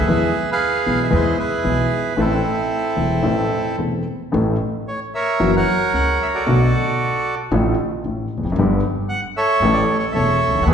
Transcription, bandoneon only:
0.00 0.50 G#4 medium
0.00 0.50 B4 medium
0.00 0.50 E5 medium
0.52 1.13 G#4 medium
0.52 1.38 B4 medium
0.52 0.99 F5 medium
1.04 1.09 E5 medium
1.14 1.37 E4 medium
1.14 1.37 G#4 medium
1.14 1.39 C5 medium
1.38 2.14 E4 medium
1.38 2.13 G#4 medium
1.38 2.21 B4 medium
2.19 3.76 C4 medium
2.19 3.76 E4 medium
2.19 3.76 A4 medium
4.88 5.00 C#5 medium
5.15 5.55 A#4 medium
5.15 5.55 C#5 medium
5.15 5.51 E5 medium
5.57 6.44 A#4 medium
5.57 6.44 C#5 medium
5.57 5.93 F#5 medium
5.94 6.19 F#5 medium
6.22 6.28 E5 medium
6.35 7.35 F#4 medium
6.35 7.35 A4 medium
6.35 7.35 D5 medium
9.09 9.21 F#5 loud
9.37 10.13 A4 medium
9.37 9.97 C#5 medium
9.37 9.72 E5 medium
9.73 9.85 D5 medium
9.99 10.05 C#5 medium
10.12 10.64 A4 medium
10.12 10.64 C#5 medium
10.12 10.61 E5 medium
10.63 10.73 E5 medium
10.63 10.68 F#5 medium
10.67 10.73 G#4 medium
10.67 10.73 B4 medium

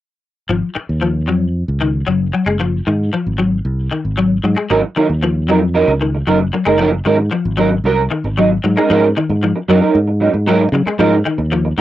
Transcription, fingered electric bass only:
0.49 0.61 G#1 medium
0.76 muted fingered electric bass stroke soft
0.89 1.29 D#2 medium
1.29 1.63 F2 medium
1.68 2.02 C#2 medium
2.08 2.30 F#1 medium
2.46 2.80 F#1 medium
2.87 3.09 G#2 medium
3.26 3.60 G#1 medium
3.65 3.87 C2 medium
4.05 4.38 G#1 medium
4.44 4.55 G#2 medium
4.70 4.81 G#1 medium
4.97 muted fingered electric bass stroke soft
5.09 5.48 D#2 medium
5.48 5.82 F2 medium
5.88 6.22 C#2 medium
6.27 6.50 F#1 medium
6.66 7.00 F#1 medium
7.06 7.28 G#2 medium
7.45 7.79 G#1 medium
7.84 8.07 C2 medium
8.24 8.58 G#1 medium
8.64 8.75 G#2 medium
8.90 9.12 G#2 medium
9.30 9.52 G#2 medium
9.69 9.80 F#2 medium
9.95 10.28 G#2 medium
10.34 10.67 G#2 medium
10.72 10.84 C#3 medium
10.86 muted fingered electric bass stroke soft
10.99 11.21 G#2 loud
11.38 11.72 D#2 medium
11.77 11.81 G#2 medium

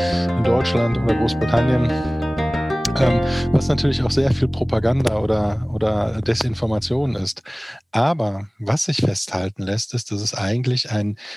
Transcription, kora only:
0.00 1.14 F3 medium
0.00 0.44 A#3 medium
0.00 0.28 F4 medium
0.00 0.41 G4 medium
0.00 0.28 G#4 medium
0.00 0.11 A#4 medium
0.00 0.60 C5 medium
0.00 0.48 F5 medium
0.29 1.80 F4 medium
0.44 2.24 C4 medium
0.61 1.79 C5 medium
0.77 2.13 G#4 medium
1.09 1.88 D#3 medium
1.41 2.48 D#5 medium
1.57 2.21 D#4 medium
1.57 2.54 A#4 medium
1.89 3.07 D#3 medium
2.22 3.84 D#4 medium
2.38 4.31 A#3 medium
2.54 3.81 A#4 medium
2.70 4.11 G4 medium
3.02 7.26 F3 medium
3.06 7.30 F4 medium
3.06 7.33 F5 medium

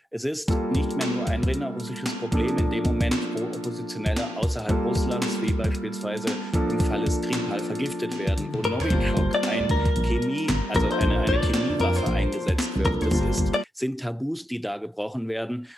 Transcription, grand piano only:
0.48 2.29 G3 medium
0.48 2.29 A#3 medium
0.48 2.29 F4 medium
0.48 2.30 A4 medium
2.31 4.38 F3 medium
2.31 4.39 A#3 medium
2.31 4.39 D4 medium
2.31 4.40 A4 medium
4.68 6.49 G3 medium
4.68 6.50 A#3 medium
4.68 6.50 F4 medium
4.68 6.50 A4 medium
6.53 8.60 F3 medium
6.53 8.60 A#3 medium
6.53 8.61 D4 medium
6.53 8.61 A4 medium
8.90 10.71 G3 medium
8.90 10.71 A#3 medium
8.90 10.71 F4 medium
8.90 10.72 A5 medium
10.74 12.81 F3 medium
10.74 12.81 A#3 medium
10.74 12.82 D4 medium
10.74 12.82 A4 medium
12.85 13.11 F3 soft
12.85 13.10 A#3 soft
12.85 13.12 D4 soft
12.85 13.12 A4 medium
13.11 13.64 G3 medium
13.11 13.64 A#3 medium
13.11 13.64 F4 medium
13.11 13.64 A5 medium

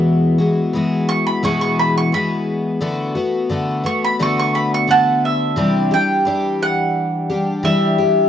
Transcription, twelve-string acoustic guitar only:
0.00 0.41 E2 medium
0.00 0.41 B2 medium
0.00 0.41 E3 medium
0.00 0.39 G#3 medium
0.00 0.39 B3 medium
0.00 0.38 F#4 medium
0.38 0.72 E3 soft
0.38 0.74 G#3 medium
0.38 0.75 B3 medium
0.38 0.74 F#4 medium
0.73 1.42 E3 medium
0.73 1.43 G#3 medium
0.73 1.44 B3 medium
0.73 1.44 F#4 medium
1.43 2.12 E2 medium
1.43 2.13 B2 medium
1.43 2.11 E3 medium
1.43 2.13 G#3 medium
1.43 2.13 B3 medium
1.43 2.14 F#4 medium
2.12 2.80 E3 medium
2.12 2.81 G#3 medium
2.12 2.81 B3 medium
2.12 2.81 F#4 medium
2.81 3.16 D3 medium
2.81 3.16 A3 medium
2.81 3.15 B3 medium
2.81 3.14 F#4 medium
3.15 3.49 A3 soft
3.15 3.51 B3 medium
3.15 3.50 F#4 medium
3.50 3.85 D3 medium
3.50 3.85 A3 medium
3.50 3.83 B3 medium
3.50 3.82 F#4 medium
3.84 4.19 A3 soft
3.84 4.19 B3 soft
3.84 4.19 F#4 soft
4.19 4.86 D3 medium
4.19 4.87 A3 medium
4.19 4.88 B3 medium
4.19 4.90 F#4 medium
4.87 5.57 D3 medium
4.87 5.57 A3 medium
4.87 5.57 B3 medium
4.87 5.58 F#4 medium
5.56 5.92 C3 medium
5.56 5.92 E3 medium
5.56 5.92 G3 medium
5.56 5.92 D4 medium
5.56 5.90 G4 medium
5.91 6.25 G3 soft
5.91 6.25 D4 medium
5.91 6.26 G4 medium
6.25 7.29 E3 medium
6.25 7.31 G3 medium
6.25 7.31 D4 medium
6.25 7.29 G4 medium
7.30 7.64 G3 soft
7.30 7.63 D4 medium
7.30 7.64 G4 medium
7.63 7.98 E3 medium
7.63 7.99 G3 medium
7.63 7.99 D4 medium
7.63 7.97 G4 medium
7.98 8.29 G3 soft
7.98 8.29 D4 medium
7.98 8.29 G4 medium

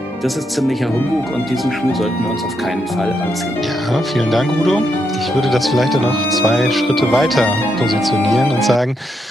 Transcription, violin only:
0.00 0.14 C5 medium
0.13 0.51 A#4 medium
0.52 0.88 A4 medium
0.89 1.08 D#5 medium
1.06 1.25 G5 medium
1.23 1.58 F5 medium
1.56 1.92 G5 medium
1.90 2.60 A#5 medium
2.59 2.89 G#5 medium
2.90 3.24 G5 medium
3.23 3.57 F5 loud
3.55 3.89 D#5 medium
3.90 4.94 D5 loud
4.92 5.28 F#5 medium
5.27 5.66 G5 loud
5.64 6.02 A5 loud
6.01 6.67 D#6 loud
6.66 7.01 D6 medium
6.99 7.30 C6 loud
7.31 7.63 A#5 loud
7.62 7.77 G#5 loud
7.79 7.94 F5 loud
7.93 8.58 G5 loud
8.56 8.74 G#5 loud
8.72 8.75 G5 loud

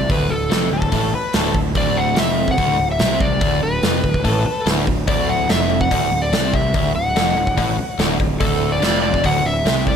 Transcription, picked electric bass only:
0.10 0.29 D1 loud
0.30 0.50 D1 medium
0.51 0.70 F1 medium
0.71 0.91 D1 medium
0.92 1.12 A1 medium
1.13 muted picked electric bass stroke soft
1.34 1.53 D1 medium
1.55 1.74 D1 medium
1.76 2.14 D1 medium
2.18 2.56 F1 medium
2.58 2.78 D1 medium
2.80 2.99 D1 medium
3.00 3.39 C2 medium
3.41 3.61 D1 medium
3.63 3.82 D1 medium
3.83 4.02 F1 medium
4.04 4.23 D1 medium
4.25 4.44 A1 medium
4.45 muted picked electric bass stroke soft
4.66 4.86 D1 medium
4.88 5.07 D1 medium
5.08 5.47 D1 loud
5.50 5.88 F1 medium
5.91 6.11 D1 medium
6.11 6.31 D1 medium
6.32 6.71 C2 medium
6.75 6.94 D1 medium
6.95 7.14 D1 medium
7.16 7.35 F1 medium
7.36 7.56 D1 medium
7.58 7.77 A1 medium
7.78 muted picked electric bass stroke soft
7.99 8.18 D1 loud
8.20 8.39 D1 medium
8.41 8.80 D1 loud
8.81 9.21 F1 medium
9.24 9.44 D1 medium
9.44 9.64 D1 medium
9.65 9.95 C2 medium

